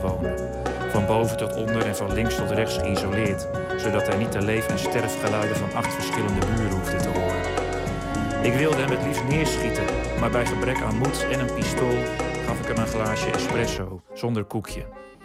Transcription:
Already playing: analog synth pad F#3 C#4 A4, kora C#4 F#4
0.08 analog synth bass B1, kick, shaker
0.21 synth stab B3 F#4 A4 D#5, kora C#5, shaker
0.38 shaker
0.53 shaker
0.60 analog synth pad B3
0.66 kora F#4, snare, shaker
0.81 kora F#4, shaker
0.94 kora C#4, kick, shaker
1.10 shaker
1.23 kick, shaker
1.39 shaker
1.52 shaker
1.67 kora C#5, shaker
1.81 snare, shaker
1.97 shaker
2.09 kora F#4, shaker
2.25 kora F#4, shaker
2.38 analog synth bass B1, kora C#4, kick, shaker
2.54 synth stab B3 F#4 A4 D#5, shaker
2.68 shaker
2.83 analog synth bass B1, shaker
2.97 snare, shaker
3.12 kora C#5, snare, shaker
3.25 kick, shaker
3.41 shaker
3.54 kora F#4, kick, shaker
3.69 kora F#4, shaker
3.83 kora C#4, shaker
3.99 kora C#5, shaker
4.12 kora F#4, snare, shaker
4.27 analog synth bass C#2, kick, shaker
4.41 kick, shaker
4.56 kora C#5, shaker
4.69 analog synth bass F#1, analog synth pad E3, cello D#4, kora F#4, kick, closed hi-hat, shaker
4.83 synth stab C#4 F#4 A4 F#5, closed hi-hat, low woodblock, shaker
4.98 shaker
5.14 analog synth pad C#4, shaker
5.27 snare, closed hi-hat, shaker
5.42 kora C#5, closed hi-hat, shaker
5.56 cello C#4, analog synth pad F#4, kick, shaker
5.71 closed hi-hat, shaker
5.84 kora B4, kick, closed hi-hat, low woodblock, shaker
6.00 kora F#4, closed hi-hat, shaker
6.13 kora F#4, low woodblock, shaker
6.29 cello B3, closed hi-hat, shaker
6.42 cello C#4, snare, closed hi-hat, shaker
6.57 closed hi-hat, shaker
6.71 shaker
6.86 kora C#5, closed hi-hat, shaker
7.00 analog synth bass F#1, cello D#4, kick, closed hi-hat, shaker
7.14 synth stab C#4 F#4 A4 E5, closed hi-hat, low woodblock, shaker
7.29 kora B4, shaker
7.44 analog synth bass F#1, kora F#4, closed hi-hat, shaker
7.57 kora F#4, snare, closed hi-hat, shaker
7.73 snare, closed hi-hat, shaker
7.87 cello C#4, kick, shaker
8.01 closed hi-hat, shaker
8.15 kick, closed hi-hat, shaker
8.31 kora C#5, closed hi-hat, shaker
8.44 shaker
8.59 cello D#4, closed hi-hat, shaker
8.73 cello C#4, kora B4, snare, closed hi-hat, shaker
8.87 synth stab C#4 F#4 A4 E5, kora F#4, kick, closed hi-hat, low woodblock, shaker
9.02 kora F#4, kick, shaker
9.17 closed hi-hat, low woodblock, shaker
9.30 analog synth bass B1, analog synth pad D#3, cello D#4, kick, closed hi-hat, shaker
9.42 analog synth pad B3, synth stab B3 F#4
9.46 synth stab A4 D#5, closed hi-hat, low woodblock, shaker
9.60 shaker
9.75 kora C#5, shaker
9.88 snare, closed hi-hat, shaker
10.04 closed hi-hat, shaker
10.18 cello C#4, kora B4, kick, shaker
10.33 kora F#4, closed hi-hat, shaker
10.46 kora F#4, kick, closed hi-hat, low woodblock, shaker
10.62 closed hi-hat, shaker
10.75 low woodblock, shaker
10.91 cello B3, closed hi-hat, shaker
11.05 cello C#4, snare, closed hi-hat, shaker
11.20 kora C#5, closed hi-hat, shaker
11.33 shaker
11.49 closed hi-hat, shaker
11.62 analog synth bass B1, cello D#4, kora B4, kick, closed hi-hat, shaker
11.76 synth stab B3 F#4 A4 D#5, kora F#4, closed hi-hat, low woodblock, shaker
11.91 kora F#4, shaker
12.06 analog synth bass B1, closed hi-hat, shaker
12.19 snare, closed hi-hat, shaker
12.35 snare, closed hi-hat, shaker
12.48 cello C#4, kick, shaker
12.63 kora C#5, closed hi-hat, shaker
12.77 cello B3, kick, closed hi-hat, shaker
12.92 closed hi-hat, shaker
13.06 kora B4, shaker
13.21 kora F#4, closed hi-hat, shaker
13.34 cello D#4, kora F#4, snare, closed hi-hat, shaker
13.49 analog synth bass D#2, synth stab B3 F#4 A4 D#5, kick, closed hi-hat, low woodblock, shaker
13.64 kick, shaker

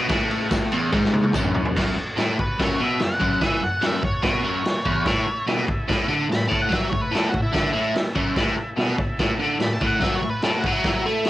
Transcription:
0.08 overdriven electric guitar A2, transistor combo organ F#4 A4 C#5, kick, snare, ride
0.28 transistor combo organ F#4 A4 C#5, ride
0.49 transistor combo organ F#4 A4 C#5, kick, snare, ride, tambourine
0.70 overdriven electric guitar E2, transistor combo organ F#4 A4 C#5, ride
0.90 overdriven electric guitar G#2, transistor combo organ F#4 A4 C#5, kick, snare
1.04 snare
1.11 transistor combo organ F#4 A4 C#5, high tom
1.24 high tom
1.33 overdriven electric guitar F#2, transistor combo organ F#4 A4 C#5, kick, mid tom, tambourine
1.44 mid tom
1.53 transistor combo organ F#4 A4 C#5, floor tom
1.65 floor tom
1.74 overdriven electric guitar F#2, transistor combo organ F#4 A4 C#5, kick, snare, crash
1.95 transistor combo organ F#4 A4 C#5, muted overdriven electric guitar stroke
2.17 overdriven electric guitar A2, transistor combo organ F#4 A4 B4, snare, open hi-hat
2.38 transistor combo organ F#4 A4 C#5, lead electric guitar B4, muted overdriven electric guitar stroke, kick
2.58 overdriven electric guitar F#2, transistor combo organ F#4 A4 C#5, kick, snare, open hi-hat
2.63 lead electric guitar C#5
2.79 overdriven electric guitar B2, transistor combo organ F#4 A4 C#5
2.84 lead electric guitar E5
2.98 overdriven electric guitar F#2, transistor combo organ F#4 A4 C#5, snare, open hi-hat
3.05 lead electric guitar F#5
3.19 overdriven electric guitar F#2, transistor combo organ F#4 A4 C#5, kick
3.41 overdriven electric guitar E3, transistor combo organ F#4 A4 C#5, lead electric guitar E5, kick, snare, open hi-hat
3.61 overdriven electric guitar F#2, transistor combo organ F#4 A4 C#5, lead electric guitar F#5
3.81 overdriven electric guitar F#2, transistor combo organ F#4 A4 C#5, snare, open hi-hat
3.86 lead electric guitar E5
4.01 overdriven electric guitar F#2, transistor combo organ F#4 A4 C#5, lead electric guitar C#5, kick
4.22 overdriven electric guitar B2, transistor combo organ F#4 A4 C#5, lead electric guitar C#5, kick, snare, open hi-hat
4.44 overdriven electric guitar F#2, transistor combo organ F#4 A4 C#5
4.61 transistor combo organ F#4 A4 C#5, muted overdriven electric guitar stroke
4.65 snare, open hi-hat
4.85 overdriven electric guitar E2, transistor combo organ F#4 A4 C#5, kick
5.04 overdriven electric guitar A2, transistor combo organ E4 A4 E5, kick, snare, open hi-hat
5.23 transistor combo organ E4 A4 E5
5.28 muted overdriven electric guitar stroke
5.46 overdriven electric guitar B2, transistor combo organ E4 A4 E5, snare, open hi-hat
5.67 transistor combo organ E4 A4 E5, muted overdriven electric guitar stroke, kick
5.88 overdriven electric guitar A2, transistor combo organ E4 A4 E5, kick, snare, open hi-hat
6.08 overdriven electric guitar D3, transistor combo organ E4 A4 E5
6.29 overdriven electric guitar A2, transistor combo organ E4 A4 E5, lead electric guitar B5, snare, open hi-hat
6.48 overdriven electric guitar A2, transistor combo organ E4 A4, lead electric guitar A5, kick
6.52 transistor combo organ E5
6.61 lead electric guitar F#5
6.70 overdriven electric guitar F#3, transistor combo organ E4 A4, kick, snare, open hi-hat
6.75 transistor combo organ E5, lead electric guitar E5
6.90 overdriven electric guitar A2, transistor combo organ E4, lead electric guitar C#5, kick
6.95 transistor combo organ A4 C#5
7.01 lead electric guitar B4
7.12 overdriven electric guitar A2, transistor combo organ E4 A4 E5, snare, open hi-hat
7.16 lead electric guitar A4
7.28 overdriven electric guitar A2, lead electric guitar F#4
7.34 transistor combo organ E4 A4 E5, kick
7.42 lead electric guitar E4
7.53 overdriven electric guitar D3, transistor combo organ E4 A4 E5, lead electric guitar E4, kick, snare, open hi-hat
7.72 overdriven electric guitar A2, transistor combo organ E4 A4 E5
7.92 transistor combo organ E4 A4 E5, muted overdriven electric guitar stroke, open hi-hat
7.96 snare
8.12 overdriven electric guitar F#2, transistor combo organ E4 A4 E5, kick
8.35 overdriven electric guitar A2, transistor combo organ E4 A4 E5, kick, snare, open hi-hat
8.56 transistor combo organ E4 A4 E5, muted overdriven electric guitar stroke
8.76 overdriven electric guitar B2, transistor combo organ E4 A4 E5, snare, open hi-hat
8.98 transistor combo organ E4 A4 E5, muted overdriven electric guitar stroke, kick
9.19 overdriven electric guitar A2, transistor combo organ E4 A4 E5, kick, snare, open hi-hat
9.39 overdriven electric guitar D3, transistor combo organ E4 A4 E5
9.60 overdriven electric guitar A2, transistor combo organ E4 A4, lead electric guitar B5, snare, open hi-hat
9.64 transistor combo organ E5
9.73 lead electric guitar A5
9.81 overdriven electric guitar A2, transistor combo organ E4 A4, kick
9.86 transistor combo organ E5, lead electric guitar F#5
10.00 overdriven electric guitar F#3, transistor combo organ E4, lead electric guitar E5, kick, snare, open hi-hat
10.05 transistor combo organ A4 C#5
10.16 lead electric guitar C#5
10.23 overdriven electric guitar A2, transistor combo organ E4 A4 B4
10.30 lead electric guitar B4
10.42 overdriven electric guitar A2, transistor combo organ E4 A4 E5, lead electric guitar A4, snare, open hi-hat
10.59 transistor combo organ E4 A4, lead electric guitar F#4
10.64 overdriven electric guitar F#3, transistor combo organ E5, kick
10.73 lead electric guitar E4
10.83 transistor combo organ E4 A4 E5, lead electric guitar E4, kick, snare, open hi-hat
11.03 overdriven electric guitar A3, transistor combo organ E4 A4 E5
11.25 transistor combo organ E4, snare, open hi-hat

